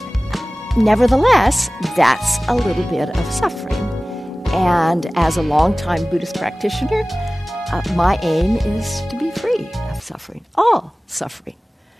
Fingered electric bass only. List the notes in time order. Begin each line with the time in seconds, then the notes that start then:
0.15 G#1
0.71 B1
1.09 G#1
1.47 B1
2.22 A1
2.59 G#1
3.15 G#1
3.72 G#1
4.47 G#1
5.22 G#1
5.60 F#1
6.73 A#1
7.12 F#1
7.68 G#1
7.86 C#2
8.42 G1
8.61 F#1
9.74 A#1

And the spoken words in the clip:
Nevertheless, that's a little bit of suffering. And as a long-time Buddhist practitioner, uh, my aim is to be free of suffering, all suffering,